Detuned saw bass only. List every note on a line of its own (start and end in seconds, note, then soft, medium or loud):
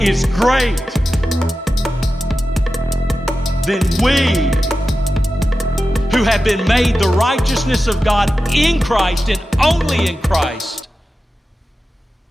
0.06 0.76 F1 loud
0.95 1.48 E2 medium
1.67 2.19 E1 loud
2.20 2.55 E1 loud
2.56 2.91 E1 medium
2.92 3.62 F1 loud
3.81 4.34 E2 loud
4.35 5.41 G1 medium
5.42 5.76 E1 medium
5.78 6.48 F1 loud
6.67 7.19 E2 medium
7.38 7.91 E1 loud
7.92 8.26 E1 loud
8.28 8.62 E1 loud
8.63 9.33 F1 medium
9.53 10.05 E2 loud
10.24 10.42 E2 loud